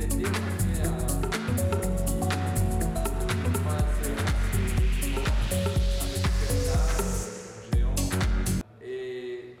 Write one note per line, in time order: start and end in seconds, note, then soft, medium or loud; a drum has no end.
0.00 0.18 F#1 loud
0.00 7.20 E3 medium
0.00 7.20 A3 medium
0.00 7.20 F#4 medium
0.00 riser medium
0.00 shaker soft
0.11 0.24 C#4 medium
0.11 shaker medium
0.25 0.55 F#2 medium
0.25 clap soft
0.25 shaker soft
0.35 0.48 A3 medium
0.35 clap loud
0.35 shaker medium
0.50 shaker soft
0.59 0.92 F#1 medium
0.59 0.68 F#3 medium
0.59 mid tom medium
0.59 shaker medium
0.74 shaker soft
0.84 0.92 E3 loud
0.84 shaker soft
0.99 1.29 F#1 medium
0.99 shaker soft
1.09 1.22 C#4 medium
1.09 shaker medium
1.23 1.33 F#4 medium
1.23 cross-stick medium
1.23 shaker soft
1.33 1.47 A3 loud
1.33 clap loud
1.33 shaker medium
1.48 1.78 F#2 medium
1.48 1.54 B3 loud
1.48 mid tom medium
1.48 shaker soft
1.58 1.78 C#5 medium
1.58 shaker medium
1.72 cross-stick medium
1.72 shaker soft
1.83 2.15 F#1 loud
1.83 1.91 F#3 loud
1.83 shaker medium
1.97 shaker soft
2.07 2.21 C#4 medium
2.07 shaker medium
2.22 2.52 F#2 medium
2.22 2.28 F#5 medium
2.22 shaker soft
2.32 2.45 A3 loud
2.32 2.41 F#5 medium
2.32 clap loud
2.32 shaker medium
2.46 shaker soft
2.56 2.89 F#1 medium
2.56 2.64 F#3 medium
2.56 mid tom medium
2.56 shaker medium
2.71 shaker soft
2.81 2.89 E3 loud
2.81 shaker soft
2.96 3.26 F#1 medium
2.96 3.64 E5 medium
2.96 shaker soft
3.06 3.19 C#4 medium
3.06 cross-stick loud
3.06 shaker loud
3.20 3.29 F#4 medium
3.20 shaker soft
3.30 3.44 A3 loud
3.30 clap medium
3.30 mid tom medium
3.30 shaker medium
3.45 3.75 F#2 medium
3.45 3.50 B3 loud
3.45 shaker soft
3.55 cross-stick medium
3.55 shaker medium
3.69 shaker soft
3.79 4.12 F#1 loud
3.79 3.87 F#3 medium
3.79 kick loud
3.79 shaker medium
3.94 shaker soft
4.04 4.17 C#4 medium
4.04 shaker medium
4.18 4.48 F#2 medium
4.18 clap soft
4.18 shaker soft
4.28 4.42 A3 medium
4.28 kick loud
4.28 clap loud
4.28 shaker medium
4.43 shaker soft
4.53 4.85 F#1 medium
4.53 4.61 F#3 medium
4.53 mid tom medium
4.53 shaker medium
4.68 shaker soft
4.78 4.86 F#3 loud
4.78 kick loud
4.78 shaker medium
4.92 5.22 F#1 medium
4.92 shaker soft
5.02 5.16 C#4 medium
5.02 shaker loud
5.17 cross-stick medium
5.17 shaker soft
5.27 5.40 A3 medium
5.27 kick loud
5.27 clap loud
5.27 shaker medium
5.41 5.71 F#2 medium
5.41 mid tom medium
5.41 shaker soft
5.51 5.60 F#3 medium
5.51 5.71 C#5 medium
5.51 shaker loud
5.66 cross-stick medium
5.66 shaker soft
5.76 6.08 F#1 loud
5.76 5.84 F#3 loud
5.76 kick loud
5.76 shaker medium
5.91 shaker soft
6.01 6.14 C#4 medium
6.01 shaker medium
6.15 6.45 F#2 loud
6.15 shaker soft
6.25 6.33 F#3 loud
6.25 kick loud
6.25 clap loud
6.25 shaker medium
6.40 shaker soft
6.50 6.82 F#1 medium
6.50 6.63 C#4 medium
6.50 6.89 B4 medium
6.50 mid tom medium
6.50 shaker loud
6.65 shaker soft
6.74 6.82 F#3 loud
6.74 kick loud
6.74 shaker medium
6.89 7.19 F#1 loud
6.89 clap soft
6.89 shaker soft
6.99 7.07 F#3 loud
6.99 cross-stick loud
6.99 shaker loud
7.14 shaker soft
7.73 8.05 F#1 loud
7.73 8.61 E3 medium
7.73 7.81 F#3 loud
7.73 8.61 A3 medium
7.73 8.61 F#4 medium
7.73 kick loud
7.73 shaker soft
7.97 8.11 C#4 medium
7.97 open hi-hat medium
7.97 shaker medium
8.12 8.42 F#2 loud
8.12 clap soft
8.12 shaker medium
8.22 8.35 A3 loud
8.22 kick loud
8.22 clap loud
8.22 shaker soft
8.46 8.61 F#1 medium
8.46 8.55 F#3 medium
8.46 mid tom medium
8.46 open hi-hat medium
8.46 shaker medium